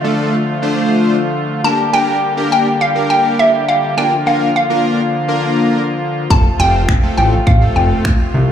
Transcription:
Already playing: D3 F3 A3 F4 D5, downlifter
0.04 A3 D4 F4 A4
0.62 A3 D4 F4 C5
1.64 G3 A#3 D4 G4 A#4 A5
1.93 A#3 D4 G4 A#4 G5
2.37 A#3 D4 G4 A#4
2.52 G5
2.81 F5
2.95 A#3 D4 G4 A#4
3.10 G5
3.39 E5
3.69 F5
3.97 F3 A#3 D4 F4 A#4 G5
4.26 A#3 D4 F4 A#4 F5
4.56 F5
4.70 A#3 D4 F4 A#4
5.28 A#3 D4 F4 A#4
6.30 F1 C3 A3 C4 F4 A4 A5, kick
6.59 F1 A3 C4 F4 C5 G5
6.89 finger snap, kick
7.03 A3 C4 F4 A4
7.18 A1 G5
7.47 A1 F5, kick
7.61 A3 C4 F4 A4
7.76 F1 G5
8.05 finger snap, kick
8.34 C2

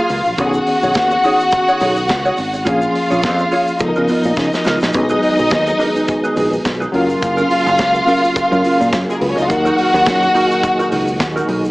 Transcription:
Already playing: F#3 A#3 F4 F#4 G4 G#4 F5
0.09 C#2 A#3 F4 G#4, open hi-hat, shaker
0.25 A#1, muted clean electric guitar stroke, shaker
0.37 B1 D#3 B3 C#4 D#4 F#4 G#4 C#5 F#5, kick, closed hi-hat, shaker
0.46 G#4
0.53 muted clean electric guitar stroke, shaker
0.67 muted clean electric guitar stroke, open hi-hat
0.83 B1 D#4 G#4 C#5, shaker
0.94 D#2, kick, snare, closed hi-hat, shaker
1.11 muted clean electric guitar stroke, shaker
1.23 D#4 G#4 C#5, open hi-hat, shaker
1.40 muted clean electric guitar stroke, shaker
1.51 muted clean electric guitar stroke, kick, closed hi-hat, shaker
1.68 D#4 G#4 C#5, shaker
1.80 B1 D#4 G#4 C#5, open hi-hat, shaker
1.96 muted clean electric guitar stroke, shaker
2.08 C#2, muted clean electric guitar stroke, kick, snare, closed hi-hat, shaker
2.25 D#4 G#4 C#5, shaker
2.37 G#1, muted clean electric guitar stroke, open hi-hat, shaker
2.53 muted clean electric guitar stroke, shaker
2.65 A#1 F3 A#3 C#4 F4 G#4 C#5 F5, kick, closed hi-hat, shaker
2.82 muted clean electric guitar stroke, shaker
2.94 muted clean electric guitar stroke, open hi-hat
3.10 A#1 F4 G#4 C#5, shaker
3.23 F2, kick, snare, closed hi-hat, shaker
3.39 muted clean electric guitar stroke, shaker
3.51 F4 G#4 C#5, open hi-hat, shaker
3.67 muted clean electric guitar stroke, shaker
3.79 C#2 F3 B3 D#4 A4 D#5, muted clean electric guitar stroke, kick, closed hi-hat, shaker
3.89 A#4
3.96 C#3 B3 F4 A#4, shaker
4.08 B3 F4 A#4, open hi-hat, shaker
4.24 A#2, muted clean electric guitar stroke, shaker
4.36 C#3, muted clean electric guitar stroke, kick, snare, shaker
4.53 muted clean electric guitar stroke, snare, shaker
4.64 C#2 B3 F4 A#4, snare, shaker
4.80 A#1, muted clean electric guitar stroke, snare, shaker
4.93 B1 D#3 F#3 G#3 B3 C#4 D#4 G#4 D#5, muted clean electric guitar stroke, kick, closed hi-hat, shaker
5.01 D#4
5.09 D#4 G#4 B4, shaker
5.22 D#4 G#4 B4, open hi-hat
5.38 B1, muted clean electric guitar stroke, shaker
5.50 D#2, muted clean electric guitar stroke, kick, snare, closed hi-hat, shaker
5.67 muted clean electric guitar stroke, shaker
5.79 D#4 G#4 B4, open hi-hat, shaker
5.95 D#4 G#4 B4, shaker
6.08 muted clean electric guitar stroke, kick, closed hi-hat, shaker
6.24 D#4 G#4 B4, shaker
6.36 A#1 D#4 G#4 B4, open hi-hat, shaker
6.52 muted clean electric guitar stroke, shaker
6.65 B1, muted clean electric guitar stroke, kick, snare, closed hi-hat, shaker
6.80 D#4 G#4 B4, shaker
6.92 F#1 C#3 F#3 A#3 C#4 F4 A#4 F5, open hi-hat
7.09 muted clean electric guitar stroke, shaker
7.22 F#1, muted clean electric guitar stroke, kick, closed hi-hat, shaker
7.37 C#4 F4 A#4, shaker
7.50 C#4 F4 A#4, open hi-hat
7.66 F#1, shaker
7.78 C#2, muted clean electric guitar stroke, kick, snare, closed hi-hat, shaker
7.94 muted clean electric guitar stroke, shaker
8.07 C#4 F4 A#4, open hi-hat, shaker
8.24 C#4 F4, shaker
8.36 muted fingered electric bass stroke, muted clean electric guitar stroke, kick, closed hi-hat, shaker
8.52 F#2 C#4 F4 A#4, shaker
8.64 C#4 F4 A#4, open hi-hat, shaker
8.81 A#2, shaker
8.92 F#2, muted clean electric guitar stroke, kick, snare, closed hi-hat, shaker
9.08 G#3 G#4, muted clean electric guitar stroke, shaker
9.16 A#3 A#4
9.21 C#2 B3 B4, open hi-hat
9.29 C#4 C#5
9.36 C#2 D#4 D#5, muted clean electric guitar stroke, shaker
9.42 F4 F5
9.48 D#2 A#2 D#3 F#3 A#3 D#4 F#4 A#4 F#5, muted clean electric guitar stroke, kick, closed hi-hat, shaker
9.65 D#4 F#4 A#4, shaker
9.78 D#4 F#4 A#4, open hi-hat
9.94 D#2, muted clean electric guitar stroke, shaker
10.06 F#2, muted clean electric guitar stroke, kick, snare, closed hi-hat, shaker
10.22 muted clean electric guitar stroke, shaker
10.35 D#4 F#4 A#4, open hi-hat, shaker
10.50 D#4 F#4 A#4, shaker
10.63 muted clean electric guitar stroke, kick, closed hi-hat, shaker
10.79 D#4 F#4 A#4, shaker
10.91 C#2 D#4 F#4 A#4, open hi-hat, shaker
11.07 muted clean electric guitar stroke, shaker
11.20 D#2, muted clean electric guitar stroke, kick, snare, closed hi-hat, shaker
11.36 D#4 F#4 A#4, shaker
11.48 B1 D#4 F#4 A#4, open hi-hat
11.65 muted clean electric guitar stroke, shaker

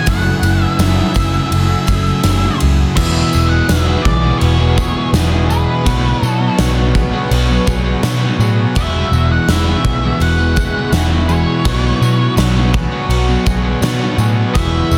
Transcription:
Already playing: E4 F#5
0.06 F#1 F#2 C#3 F#3 A3 E4 G#4 F#5 G#5 E6, kick, ride, tambourine
0.24 tambourine
0.42 F#1 A3 E4 G#4 B4, ride, tambourine
0.64 E5
0.78 F#1 F#2 C#3 F#3 A3 E4 G#4 B4 E5, snare, ride, tambourine
1.14 F#1 C#3 F#3 A3 E4 G#4, kick, ride, tambourine
1.34 tambourine
1.51 F#1 F#2 C#3 F#3 A3 E4 G#4, ride, tambourine
1.87 F#1 A3 E4 G#4, kick, ride, tambourine
2.06 tambourine
2.23 F#1 F#2 C#3 F#3 A3 E4 G#4, snare, ride, tambourine
2.60 C#2 A3 E4 F#4 G#4, ride, tambourine
2.96 E1 E2 B2 E3 F#3 B3 E4 G#4 B4 E5 F#5 G#5 E6, kick, crash, tambourine
3.32 E1 E2 B2 E3 F#3 B3 E4 G#4, tambourine
3.49 B2 E3 F#5
3.68 E1 E2 B2 E3 F#3 B3 E4 F#4 G#4 E5, snare, tambourine, crash
3.86 B2 E3 F#3 B3 E4 G#4
4.02 B1 E3 G#4 D5, muted clean electric guitar stroke, muted distorted electric guitar stroke, kick
4.06 E2 B2, tambourine
4.22 B2 E3 F#3 B3 E4 G#4
4.39 E1 F#4 C#5, crash
4.58 B2 E3 F#3 B3 E4 G#4
4.76 E2 B2 E3 F#3 B3 E4 G#4, kick, tambourine
4.95 F#3 B3 E4 G#4
5.12 E1 E2 B2 E3 F#3 B3 E4 F#4 G#4, snare, tambourine, crash
5.31 B2 E3 F#3 B3 E4 G#4
5.49 E2 B2 E3 F#3 B3 E4 G#4 B4, tambourine
5.85 B1 B2 F#3 B3 D4 E4 F#4 B4 C#5 C#6, kick, tambourine, crash
6.21 B2 F#3 B3 D4 F#4 A4 C#5, tambourine
6.40 F#3 B3
6.57 B1 B2 F#3 B3 D4 F#4 C#5, snare, tambourine, crash
6.75 B3 D4 F#4 C#5
6.79 F#3
6.93 B2 F#3 B3 G#4, muted clean electric guitar stroke, muted distorted electric guitar stroke, kick, tambourine
7.12 F#3 B3 D4 F#4 C#5
7.31 B1 F#4, crash
7.48 F#3 B3 D4 F#4 C#5
7.66 B1 B2 F#3 B3 D4 F#4 G#4 C#5, kick, tambourine
7.84 B3 D4 F#4 C#5
8.02 B2 F#3 B3 D4 F#4 C#5, snare, tambourine, crash
8.22 F#3 B3 D4 F#4 C#5
8.39 A2 B2 F#3 B3 D4 F#4 G#4 C#5, tambourine
8.75 E1 E2 B2 E3 G#3 B3 E4 F#4 G#4 E5 B5, kick, tambourine, crash
9.11 E1 E2 B2 E3 G#3 B3 E4 F#4, tambourine
9.30 B2 E3 F#5
9.48 E1 E2 B2 E3 G#3 B3 E4 F#4 E5, snare, tambourine, crash
9.66 B2 E3 G#3 B3 E4 F#4
9.84 B1 E2 B2 E3 G#4, muted distorted electric guitar stroke, muted clean electric guitar stroke, kick, tambourine
10.03 B2 E3 G#3 B3 E4 F#4
10.20 E1 F#4 F#5, crash
10.39 B2 E3 G#3 B3 E4 F#4
10.56 E2 B2 E3 G#3 B3 E4 F#4 G#4, kick, tambourine
10.75 G#3 B3 E4 F#4
10.92 E1 E2 B2 E3 G#3 B3 E4 F#4, snare, tambourine, crash
11.10 B2 E3 G#3 B3 E4 F#4
11.28 E2 B2 E3 G#3 B3 E4 F#4 G#4 C#5, tambourine
11.65 B1 B2 F#3 B3 D4 E4 F#4 B4 C#5 C#6, kick, tambourine, crash
12.01 B2 F#3 B3 D4 F#4 C#5, tambourine
12.19 F#3 B3
12.37 B1 B2 F#3 B3 D4 F#4 C#5, snare, tambourine, crash
12.55 F#3 B3 D4 F#4 C#5
12.73 B2 F#3 B3 G#4, muted clean electric guitar stroke, muted distorted electric guitar stroke, kick, tambourine
12.92 F#3 B3 D4 F#4 C#5
13.09 B1 F#4, tambourine, crash
13.28 F#3 B3 D4 F#4 C#5
13.45 B1 B2 F#3 B3 D4 F#4 G#4 C#5, kick, tambourine
13.63 B3 D4 F#4 C#5
13.81 B2 F#3 B3 D4 F#4 C#5, snare, tambourine, crash
13.99 B3 D4 F#4 C#5
14.03 F#3
14.18 A2 B2 F#3 B3 D4 F#4 G#4 C#5, tambourine
14.54 E1 E2 B2 E3 G#3 B3 E4 F#4 G#4 E5 B5, kick, tambourine, crash
14.90 E1 E2 B2 E3 G#3 B3 E4 F#4, tambourine

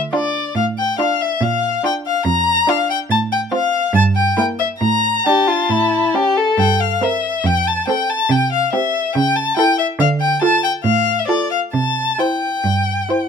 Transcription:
0.13 D4 F4 D5
0.56 A2 F5
0.78 G5
0.98 D4 F4 F5
1.21 E5
1.41 A#2 F5
1.83 D4 F4 G5
2.06 F5
2.25 F2 A#5
2.67 D4 F4 F5
2.90 G5
3.10 A2 A5
3.32 G5
3.51 C4 F4 F5
3.94 G2 A5
4.15 G5
4.36 A#3 E4 G5
4.59 E5
4.80 A2 A#5
5.25 D4 G4 A5
5.48 F4
5.70 A2 E4
6.15 C#4 G4
6.37 A4
6.58 G2 G5
6.80 F5
7.02 C4 A#4 E5
7.44 F2 G5
7.67 A5
7.87 C4 A4 G5
8.10 A5
8.30 C3 G5
8.53 F5
8.73 C4 G4 E5
9.15 C#3 G5
9.36 A5
9.57 E4 A4 G5
9.79 E5
9.99 D3 F5
10.20 G5
10.42 F4 A4 A5
10.64 G5
10.84 A2 F5
11.19 E5
11.28 F4 A4 D5
11.51 F5
11.73 C3 A5
12.19 E4 C5 G5
12.65 G2
13.09 E4 C5

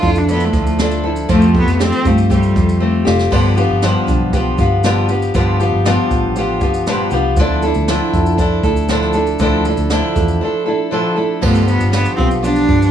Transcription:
Already playing: F3 E4 F4
0.02 F2 A3 D4 E4 A4, kick
0.16 D4, shaker
0.28 F3 B3 D4 E4 A4, shaker
0.40 shaker
0.45 A3
0.53 D2 F3, kick, shaker
0.58 A3
0.67 shaker
0.79 F3 A3 D4 E4 A4, snare, shaker
0.91 snare, shaker
1.03 F3 D4 E4 A4
1.16 shaker
1.29 F2 F3 A3 C4 F4 G4, kick, shaker
1.34 A3
1.41 shaker
1.54 A3, kick
1.58 B3
1.67 F2, shaker
1.79 A3 C4 F4 G4, snare, shaker
1.85 C4
1.92 shaker
2.05 G2 A3 C4 F4 G4, kick, shaker
2.18 shaker
2.30 G3 A3 C4 F4 G4, kick, shaker
2.43 shaker
2.55 F2 A3, kick, shaker
2.69 shaker
2.80 A3 C4 F4 G4
3.05 F1 A3 C4 F4 G4, snare
3.19 snare
3.31 G1 G2 D3 F3 B3 F4 G4, kick, crash
3.57 F3 B3 D4 F4 G4, shaker
3.70 G1
3.82 G2 D3 F3 B3 F4 G4, snare, shaker
4.07 B1 D4, kick, shaker
4.33 F3 B3 F4 G4, kick, shaker
4.58 G1 F3 B3 D4 F4 G4, kick, shaker
4.84 G2 D3 F3 B3 F4 G4, snare, shaker
5.08 F3 B3 D4 F4 G4, shaker
5.22 shaker
5.34 G1 G2 D3 F3 B3 F4 G4, kick, shaker
5.60 F3 B3 D4 F4 G4, shaker
5.73 G1
5.85 G2 D3 F3 B3 F4 G4, snare, shaker
6.11 A1 D4, kick, shaker
6.36 F3 B3 F4 G4, shaker
6.61 G1 F3 B3 D4 F4 G4, kick, shaker
6.74 shaker
6.87 G2 D3 F3 B3 F4 G4, snare, shaker
7.11 C2 B3 D4 F4 G4, shaker
7.15 F3
7.37 D2 D3 F3 D4, kick, shaker
7.41 E4 A4
7.62 A3 E4 A4, shaker
7.67 D4
7.74 D2, shaker
7.88 D3 F3 D4 E4 A4, snare, shaker
8.13 F2 A3, kick, shaker
8.26 shaker
8.38 F3 D4 E4 A4, kick, shaker
8.63 D2 A3 D4 E4 A4, kick, shaker
8.76 shaker
8.88 D3 F3 D4 E4 A4, snare, shaker
9.02 snare
9.13 A3 D4 E4 A4, shaker
9.27 shaker
9.39 D2 D3 F3 D4 E4 A4, kick, shaker
9.65 A3 D4 E4 A4, shaker
9.77 D2, shaker
9.90 D3 F3 D4 E4 A4, snare, shaker
10.15 E2 A3, kick, shaker
10.28 shaker
10.41 F3 D4 E4 A4
10.65 A3 D4 E4 A4
10.91 D3 F3 D4 E4 A4
11.15 A3 D4 E4 A4
11.41 G1 G2 D3 F3 A3 B3 F4 G4, kick, crash
11.55 shaker
11.67 F3 B3, shaker
11.80 G1, shaker
11.92 F3 B3 D4 F4 G4, snare, shaker
12.05 shaker
12.16 B1 F3 B3 C4 F4 G4, kick
12.31 shaker
12.41 F3 B3 D4 F4, shaker
12.45 G4
12.56 shaker
12.68 G1 F3, kick
12.82 shaker

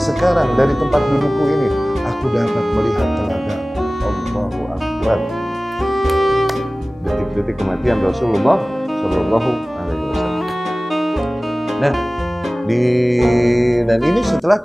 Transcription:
Already playing: G#2 E3 B3 D#4 E4 G#4 B4 D#5
0.16 G#1 F#4, cross-stick, closed hi-hat
0.41 E3 B3 D#4 G#4 B4 D#5, closed hi-hat
0.67 kick, closed hi-hat
0.90 A#1 A#2 F4 A#4, kick, cross-stick, closed hi-hat
0.94 F3 G#3 D4 G#4 C5 D5
1.18 G4, closed hi-hat
1.44 closed hi-hat
1.69 F3 G#3 D4, kick, closed hi-hat
1.95 F2 F4, kick, cross-stick, closed hi-hat
2.20 F2 G#4, closed hi-hat
2.46 F3 G#3 D4, cross-stick, closed hi-hat
2.72 kick, closed hi-hat
2.96 D#2 D#3 A#3 C#4 F#4 A#4 C#5, kick, closed hi-hat
3.01 D#4 D#5
3.24 closed hi-hat
3.29 C#4
3.49 cross-stick, closed hi-hat
3.75 A#3 C#4 F#4, kick, closed hi-hat
3.79 F#4
4.00 A#1 A#2, kick, closed hi-hat
4.25 A#1, cross-stick, closed hi-hat
4.51 A#3 C#4 F#4, closed hi-hat
4.77 D#4, kick, closed hi-hat
5.00 A#1 A#2 F3 G#3 C#4 F4 G#4, kick, cross-stick, closed hi-hat
5.04 C#4 C5 C#5
5.29 F4, closed hi-hat
5.54 closed hi-hat
5.79 B3 C#4 G4, kick, closed hi-hat
6.01 D#2 D#3 G4 A#4, kick, cross-stick, closed hi-hat
6.05 B4 C#5
6.29 A#1, closed hi-hat
6.55 B3 C#4 G4, cross-stick, closed hi-hat
6.81 kick, closed hi-hat
7.04 F1 F2 G4 G#4 C5, kick, closed hi-hat
7.08 D#3 G#3 C4 D#5
7.33 closed hi-hat
7.58 D#3 G#3 C4, cross-stick, closed hi-hat
7.84 C4, kick, closed hi-hat
8.09 C2 C3, kick, closed hi-hat
8.13 A#3
8.34 D#3 G#3 C4, cross-stick, closed hi-hat
8.60 closed hi-hat
8.85 D#4, closed hi-hat
9.09 C2 C3 A#3 G4 A#4 D5, kick, cross-stick, closed hi-hat
9.13 D#3 D#5
9.37 D#4, closed hi-hat
9.62 D4, closed hi-hat
9.88 D#4, kick, closed hi-hat
10.11 F2 F3 A4 C5 D#5, kick, cross-stick, closed hi-hat
10.15 A3 D#4 F#4 F#5
10.40 F#4, closed hi-hat
10.65 A3 D#4 F#4, cross-stick, closed hi-hat
10.90 D#4, closed hi-hat
11.13 A#1 A#3 C#4 G#4 C5, kick, closed hi-hat
11.19 C#4 F5
11.42 D#4, closed hi-hat
11.67 C#4 G#4 C5, cross-stick, closed hi-hat
11.93 F4, kick, closed hi-hat
12.18 F2 F3, kick, closed hi-hat
12.43 C#4 G#4 C5, cross-stick, closed hi-hat
12.69 closed hi-hat
12.96 closed hi-hat
13.19 G1 G2 F3 A#3 C#4 A4 A#4 C#5, kick, cross-stick, closed hi-hat
13.25 F5
13.47 closed hi-hat
13.72 closed hi-hat
13.98 F4, closed hi-hat
14.22 C2 C3 G3 A#3 E4 G4 A#4 C5, kick, cross-stick, closed hi-hat
14.26 E4 E5

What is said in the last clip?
sekarang dari tempat dudukku ini aku dapat melihat telagaku. Allahu akbar. Detik-detik kematian Rasulullah sallallahu alaihi wasallam. Nah, di dan ini setelah